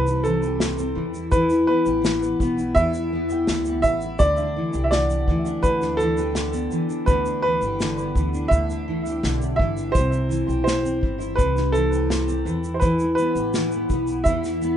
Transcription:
Already playing: upright bass C2, steel-string acoustic guitar C3 E3 C4 G4, upright piano B4
0.07 steel-string acoustic guitar E4, shaker
0.24 steel-string acoustic guitar E3, upright piano A4, shaker
0.43 steel-string acoustic guitar G4, shaker
0.60 steel-string acoustic guitar C3, snare, shaker
0.78 steel-string acoustic guitar C4, shaker
0.95 upright bass E2, steel-string acoustic guitar E3
1.14 steel-string acoustic guitar E4, shaker
1.32 steel-string acoustic guitar E3, upright piano B4, kick, shaker
1.50 steel-string acoustic guitar E4, shaker
1.67 steel-string acoustic guitar B3, upright piano B4
1.85 upright bass A1, steel-string acoustic guitar G4, shaker
2.02 steel-string acoustic guitar E3, snare, shaker
2.23 steel-string acoustic guitar B3, shaker
2.40 upright bass B1, steel-string acoustic guitar B3, kick, shaker
2.57 steel-string acoustic guitar E4, shaker
2.75 upright bass E2, steel-string acoustic guitar E3, upright piano E5, kick, shaker
2.94 steel-string acoustic guitar E4, shaker
3.13 steel-string acoustic guitar B3
3.30 steel-string acoustic guitar G4, shaker
3.47 upright bass D2, steel-string acoustic guitar E3, snare, shaker
3.65 steel-string acoustic guitar B3, shaker
3.82 upright bass A1, steel-string acoustic guitar B3, upright piano E5, kick, shaker
4.01 steel-string acoustic guitar E4, shaker
4.19 upright bass D2, steel-string acoustic guitar D3, upright piano D5, kick, shaker
4.37 steel-string acoustic guitar D4, shaker
4.56 steel-string acoustic guitar E3
4.73 upright bass C2, steel-string acoustic guitar G4, shaker
4.84 upright piano E5
4.91 steel-string acoustic guitar D3, upright piano D5, snare, shaker
5.10 steel-string acoustic guitar B3, shaker
5.28 upright bass D2, steel-string acoustic guitar E3, kick
5.46 steel-string acoustic guitar D4, shaker
5.63 upright bass D2, steel-string acoustic guitar D3, upright piano B4, kick, shaker
5.82 steel-string acoustic guitar D4, snare, shaker
5.97 upright piano A4, shaker
6.01 steel-string acoustic guitar E3
6.17 steel-string acoustic guitar G4, shaker
6.35 steel-string acoustic guitar D3, snare, shaker
6.53 steel-string acoustic guitar B3, shaker
6.71 steel-string acoustic guitar E3, shaker
6.89 steel-string acoustic guitar D4, shaker
7.06 upright bass D2, steel-string acoustic guitar D3, upright piano B4, kick, shaker
7.26 steel-string acoustic guitar D4, shaker
7.42 steel-string acoustic guitar E3, upright piano B4
7.62 upright bass G1, steel-string acoustic guitar G4, shaker
7.80 steel-string acoustic guitar D3, snare, shaker
7.98 steel-string acoustic guitar B3, shaker
8.16 upright bass D2, steel-string acoustic guitar E3, kick, shaker
8.34 steel-string acoustic guitar D4, shaker
8.48 upright bass D2, steel-string acoustic guitar D3, upright piano E5, kick, shaker
8.69 steel-string acoustic guitar D4, shaker
8.88 steel-string acoustic guitar E3
9.06 steel-string acoustic guitar G4, shaker
9.23 upright bass B1, steel-string acoustic guitar D3, snare, shaker
9.41 steel-string acoustic guitar B3, shaker
9.56 upright bass G1, steel-string acoustic guitar E3, upright piano E5, kick
9.77 steel-string acoustic guitar D4, shaker
9.92 upright bass C2, steel-string acoustic guitar C3, upright piano C5, kick, shaker
10.12 steel-string acoustic guitar E4, shaker
10.29 steel-string acoustic guitar E3, shaker
10.47 upright bass B1, steel-string acoustic guitar G4, shaker
10.64 upright piano C5, snare, shaker
10.83 steel-string acoustic guitar C4, shaker
11.01 upright bass G1, steel-string acoustic guitar E3, kick
11.18 steel-string acoustic guitar E4, shaker
11.36 upright bass C2, steel-string acoustic guitar C3, upright piano B4, kick, shaker
11.56 steel-string acoustic guitar E4, snare, shaker
11.72 steel-string acoustic guitar E3, upright piano A4, shaker
11.93 steel-string acoustic guitar G4, shaker
12.10 steel-string acoustic guitar C3, snare, shaker
12.28 steel-string acoustic guitar C4, shaker
12.45 upright bass E2, steel-string acoustic guitar E3, shaker
12.64 steel-string acoustic guitar E4, shaker
12.74 upright piano C5
12.80 steel-string acoustic guitar E3, upright piano B4, kick, shaker
12.99 steel-string acoustic guitar E4, shaker
13.15 upright piano B4, shaker
13.19 steel-string acoustic guitar B3
13.35 upright bass A1, steel-string acoustic guitar G4, shaker
13.54 steel-string acoustic guitar E3, snare, shaker
13.71 steel-string acoustic guitar B3, shaker
13.90 upright bass B1, steel-string acoustic guitar B3, kick, shaker
14.07 steel-string acoustic guitar E4, shaker
14.24 upright bass E2, steel-string acoustic guitar E3, upright piano E5, kick, shaker
14.44 steel-string acoustic guitar E4, snare, shaker
14.62 steel-string acoustic guitar B3, shaker

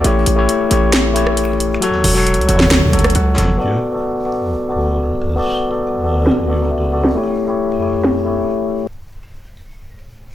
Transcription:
0.04 808-style bass A1, tine electric piano A3 E4 G4 C#5, closed hi-hat
0.26 808-style bass A1, closed hi-hat
0.36 tine electric piano A3 E4 G4 C#5
0.49 closed hi-hat
0.69 808-style bass A1, tine electric piano A3 E4 G4 C#5, closed hi-hat
0.93 snare, closed hi-hat
1.14 tine electric piano A3 E4 G4 C#5, closed hi-hat
1.27 cross-stick
1.37 closed hi-hat
1.60 closed hi-hat
1.80 tine electric piano F#3 F#4 A4 C#5, closed hi-hat
2.04 808-style bass E1, open hi-hat
2.14 tine electric piano F#3 F#4 A4 C#5
2.27 closed hi-hat
2.34 808-style bass C#2, closed hi-hat
2.41 closed hi-hat
2.47 808-style bass F#1, tine electric piano F#3 F#4 A4 C#5, closed hi-hat
2.60 snare
2.71 snare, closed hi-hat
2.82 808-style bass C#3
2.92 808-style bass F#1, tine electric piano F#3 F#4 A4 C#5, closed hi-hat
2.99 closed hi-hat
3.04 cross-stick, closed hi-hat
3.10 closed hi-hat
3.15 808-style bass C#2, tine electric piano F#5, closed hi-hat
3.36 808-style bass F#1, tine electric piano F#3 F#4 A4 C#5, closed hi-hat
3.58 tine electric piano B3 F#4 A4 D5, closed hi-hat
3.82 closed hi-hat
3.92 tine electric piano B3 F#4 A4 D5
4.04 closed hi-hat
4.10 closed hi-hat
4.15 closed hi-hat
4.21 closed hi-hat
4.25 tine electric piano B3 F#4 A4 D5, closed hi-hat
4.34 closed hi-hat
4.41 closed hi-hat
4.48 closed hi-hat
4.69 tine electric piano B3 F#4 A4 D5, closed hi-hat
4.93 closed hi-hat
5.16 closed hi-hat
5.23 closed hi-hat
5.30 closed hi-hat
5.36 tine electric piano B3 F#4 A4 D5, closed hi-hat
5.60 closed hi-hat
5.69 tine electric piano B3 F#4 A4 D5
5.82 closed hi-hat
6.03 tine electric piano B3 F#4 A4 D5, closed hi-hat
6.26 snare, closed hi-hat
6.48 tine electric piano B3 F#4 A4 D5, closed hi-hat
6.71 tine electric piano E5, closed hi-hat
6.92 tine electric piano B3 F#4 A4 D5, closed hi-hat
7.04 snare
7.15 tine electric piano A3 E4 G4 C#5, closed hi-hat
7.37 closed hi-hat
7.47 tine electric piano A3 E4 G4 C#5
7.60 closed hi-hat
7.66 closed hi-hat
7.71 closed hi-hat
7.77 tine electric piano A3, closed hi-hat
7.81 tine electric piano E4 G4 C#5, closed hi-hat
7.90 closed hi-hat
7.97 closed hi-hat
8.04 snare, closed hi-hat
8.25 tine electric piano A3 E4 G4 C#5, closed hi-hat
8.48 closed hi-hat
8.71 closed hi-hat
8.78 closed hi-hat

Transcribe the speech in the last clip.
és amennyire tudjuk, akkor ez jó dolog.